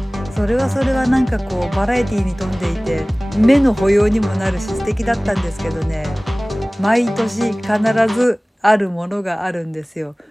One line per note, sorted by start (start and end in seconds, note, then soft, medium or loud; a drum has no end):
0.00 8.24 G2 medium
0.00 8.24 G3 medium
0.00 closed hi-hat soft
0.00 shaker soft
0.14 0.29 G1 medium
0.14 0.29 D3 loud
0.14 0.23 G3 loud
0.14 0.29 G3 medium
0.14 0.29 G4 loud
0.14 closed hi-hat medium
0.14 open hi-hat loud
0.14 shaker medium
0.25 closed hi-hat soft
0.25 closed hi-hat medium
0.25 shaker soft
0.36 0.46 G3 medium
0.36 kick loud
0.36 closed hi-hat loud
0.36 closed hi-hat medium
0.36 shaker soft
0.48 clap soft
0.48 closed hi-hat medium
0.48 shaker soft
0.59 0.75 G2 medium
0.59 0.63 F#3 medium
0.59 closed hi-hat medium
0.59 open hi-hat loud
0.59 shaker medium
0.71 closed hi-hat medium
0.71 shaker soft
0.82 0.88 G3 loud
0.82 kick loud
0.82 snare loud
0.82 clap loud
0.82 closed hi-hat medium
0.82 shaker soft
0.93 1.00 A3 loud
0.93 closed hi-hat medium
0.93 shaker soft
1.04 1.20 D1 medium
1.04 1.14 D3 medium
1.04 1.14 G3 medium
1.04 1.14 G4 loud
1.04 closed hi-hat medium
1.04 open hi-hat loud
1.04 shaker medium
1.16 1.22 G4 medium
1.16 closed hi-hat soft
1.16 closed hi-hat medium
1.16 shaker soft
1.27 kick loud
1.27 closed hi-hat medium
1.27 ride medium
1.27 shaker soft
1.39 1.48 G3 loud
1.39 closed hi-hat medium
1.39 closed hi-hat soft
1.39 ride medium
1.39 shaker soft
1.50 1.66 G1 loud
1.50 closed hi-hat medium
1.50 open hi-hat loud
1.50 ride medium
1.50 shaker medium
1.62 1.68 G3 loud
1.62 closed hi-hat medium
1.62 ride medium
1.62 shaker soft
1.72 1.79 G3 loud
1.72 kick loud
1.72 snare loud
1.72 clap loud
1.72 closed hi-hat medium
1.72 open hi-hat medium
1.72 ride medium
1.72 shaker soft
1.84 closed hi-hat medium
1.84 ride medium
1.84 shaker soft
1.95 2.11 G1 medium
1.95 2.05 G3 loud
1.95 closed hi-hat medium
1.95 open hi-hat medium
1.95 ride medium
1.95 shaker medium
2.07 closed hi-hat soft
2.07 closed hi-hat medium
2.07 ride medium
2.07 shaker soft
2.18 2.28 G3 medium
2.18 kick loud
2.18 closed hi-hat medium
2.18 ride medium
2.18 shaker soft
2.30 closed hi-hat soft
2.30 ride medium
2.30 shaker soft
2.40 2.56 G1 loud
2.40 2.45 F#3 medium
2.40 closed hi-hat medium
2.40 open hi-hat loud
2.40 ride medium
2.40 shaker medium
2.52 snare medium
2.52 clap soft
2.52 closed hi-hat medium
2.52 ride medium
2.52 shaker soft
2.63 2.73 D3 medium
2.63 2.70 G3 loud
2.63 2.73 G3 medium
2.63 2.73 G4 medium
2.63 kick loud
2.63 snare loud
2.63 clap loud
2.63 closed hi-hat medium
2.63 ride medium
2.63 shaker soft
2.75 2.81 A3 loud
2.75 closed hi-hat soft
2.75 ride medium
2.75 shaker soft
2.86 3.02 G1 medium
2.86 2.96 D3 medium
2.86 2.96 G3 medium
2.86 2.96 G4 medium
2.86 closed hi-hat medium
2.86 open hi-hat loud
2.86 ride medium
2.86 shaker medium
2.98 3.04 G4 medium
2.98 closed hi-hat soft
2.98 ride medium
2.98 shaker soft
3.09 kick loud
3.09 closed hi-hat medium
3.09 ride medium
3.09 shaker soft
3.20 3.30 G3 loud
3.20 closed hi-hat soft
3.20 ride medium
3.20 shaker soft
3.32 3.47 G1 medium
3.32 closed hi-hat medium
3.32 open hi-hat loud
3.32 ride medium
3.32 shaker medium
3.43 3.53 D3 medium
3.43 3.53 G3 medium
3.43 3.50 G3 loud
3.43 3.53 G4 loud
3.43 snare soft
3.43 closed hi-hat soft
3.43 ride medium
3.43 shaker soft
3.54 3.61 G3 loud
3.54 kick loud
3.54 snare loud
3.54 clap loud
3.54 closed hi-hat medium
3.54 ride medium
3.54 shaker soft
3.66 closed hi-hat soft
3.66 ride medium
3.66 shaker soft
3.77 3.93 G1 medium
3.77 3.92 D3 loud
3.77 3.92 G3 medium
3.77 3.87 G3 loud
3.77 3.92 G4 loud
3.77 closed hi-hat medium
3.77 open hi-hat medium
3.77 ride medium
3.77 shaker medium
3.89 closed hi-hat medium
3.89 closed hi-hat soft
3.89 ride medium
3.89 shaker soft
4.00 4.10 G3 medium
4.00 kick loud
4.00 closed hi-hat medium
4.00 ride medium
4.00 shaker soft
4.12 clap soft
4.12 closed hi-hat soft
4.12 ride medium
4.12 shaker soft
4.22 4.38 G2 medium
4.22 4.32 D3 loud
4.22 4.27 F#3 medium
4.22 4.32 G3 medium
4.22 4.32 G4 loud
4.22 closed hi-hat medium
4.22 open hi-hat loud
4.22 ride medium
4.22 shaker medium
4.34 closed hi-hat medium
4.34 ride medium
4.34 shaker soft
4.45 4.52 G3 loud
4.45 kick loud
4.45 snare loud
4.45 clap loud
4.45 closed hi-hat medium
4.45 ride medium
4.45 shaker soft
4.57 4.63 A3 loud
4.57 closed hi-hat medium
4.57 ride medium
4.57 shaker soft
4.68 4.84 D1 medium
4.68 4.83 D3 medium
4.68 4.83 G3 medium
4.68 4.83 G4 loud
4.68 closed hi-hat medium
4.68 open hi-hat medium
4.68 ride medium
4.68 shaker medium
4.79 4.86 G4 medium
4.79 closed hi-hat soft
4.79 ride medium
4.79 shaker soft
4.91 kick loud
4.91 closed hi-hat medium
4.91 ride medium
4.91 shaker soft
5.02 5.12 G3 loud
5.02 closed hi-hat soft
5.02 closed hi-hat medium
5.02 ride medium
5.02 shaker soft
5.14 5.29 G1 loud
5.14 closed hi-hat medium
5.14 open hi-hat loud
5.14 ride medium
5.14 shaker medium
5.25 5.31 G3 loud
5.25 closed hi-hat medium
5.25 ride medium
5.25 shaker soft
5.36 5.43 G3 loud
5.36 kick loud
5.36 snare loud
5.36 clap loud
5.36 closed hi-hat loud
5.36 open hi-hat medium
5.36 ride medium
5.36 shaker soft
5.48 closed hi-hat medium
5.48 ride medium
5.48 shaker soft
5.59 5.75 G1 medium
5.59 5.69 G3 loud
5.59 closed hi-hat medium
5.59 open hi-hat medium
5.59 ride medium
5.59 shaker medium
5.70 closed hi-hat soft
5.70 closed hi-hat medium
5.70 ride medium
5.70 shaker soft
5.82 5.91 G3 medium
5.82 kick loud
5.82 closed hi-hat medium
5.82 ride medium
5.82 shaker soft
5.93 closed hi-hat medium
5.93 ride medium
5.93 shaker soft
6.04 6.20 G1 loud
6.04 6.08 F#3 medium
6.04 closed hi-hat medium
6.04 open hi-hat loud
6.04 ride medium
6.04 shaker medium
6.16 snare medium
6.16 clap soft
6.16 closed hi-hat medium
6.16 ride medium
6.16 shaker soft
6.27 6.37 D3 medium
6.27 6.34 G3 loud
6.27 6.37 G3 medium
6.27 6.37 G4 medium
6.27 kick loud
6.27 snare loud
6.27 clap loud
6.27 closed hi-hat medium
6.27 ride medium
6.27 shaker soft
6.39 6.45 A3 loud
6.39 closed hi-hat medium
6.39 closed hi-hat soft
6.39 ride medium
6.39 shaker soft
6.50 6.66 G1 medium
6.50 6.60 D3 medium
6.50 6.60 G3 medium
6.50 6.60 G4 medium
6.50 closed hi-hat medium
6.50 open hi-hat medium
6.50 ride medium
6.50 shaker medium
6.62 6.68 G4 medium
6.62 closed hi-hat soft
6.62 ride medium
6.62 shaker soft
6.73 closed hi-hat loud
6.73 closed hi-hat medium
6.73 ride medium
6.73 shaker soft
6.84 6.93 G3 loud
6.84 closed hi-hat medium
6.84 closed hi-hat soft
6.84 ride medium
6.84 shaker soft
6.94 closed hi-hat medium
6.94 open hi-hat loud
6.94 ride medium
6.94 shaker medium
7.07 7.16 D3 loud
7.07 7.13 G3 loud
7.07 7.16 G3 medium
7.07 7.16 G4 loud
7.07 snare medium
7.07 closed hi-hat medium
7.07 ride medium
7.07 shaker soft
7.17 7.25 G3 loud
7.17 snare loud
7.17 clap loud
7.17 closed hi-hat medium
7.17 closed hi-hat loud
7.17 ride medium
7.17 shaker soft
7.30 closed hi-hat medium
7.30 closed hi-hat soft
7.30 ride medium
7.30 shaker soft
7.41 7.56 D3 loud
7.41 7.50 G3 loud
7.41 7.56 G3 medium
7.41 7.56 G4 loud
7.41 closed hi-hat medium
7.41 open hi-hat medium
7.41 ride medium
7.41 shaker medium
7.53 closed hi-hat medium
7.53 closed hi-hat soft
7.53 ride medium
7.53 shaker soft
7.64 7.73 G3 medium
7.64 closed hi-hat loud
7.64 closed hi-hat medium
7.64 ride medium
7.64 shaker soft
7.75 clap soft
7.75 closed hi-hat medium
7.75 ride medium
7.75 shaker soft
7.86 7.96 D3 medium
7.86 7.93 G3 medium
7.86 7.96 G3 medium
7.86 7.96 G4 loud
7.86 closed hi-hat medium
7.86 open hi-hat loud
7.86 ride medium
7.86 shaker medium
7.98 closed hi-hat medium
7.98 ride medium
7.98 shaker soft
8.09 8.15 G3 medium
8.09 snare medium
8.09 clap loud
8.09 closed hi-hat loud
8.09 open hi-hat medium
8.09 ride medium
8.09 shaker soft
8.15 snare medium
8.15 open hi-hat medium
8.20 8.24 G3 loud
8.20 snare loud
8.20 closed hi-hat medium
8.20 open hi-hat medium
8.20 ride medium
8.20 shaker soft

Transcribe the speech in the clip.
それはそれはなんかこうバラエティーに富んでいて目の保養にもなるし素敵だったんですけどね毎年必ずあるものがあるんですよ。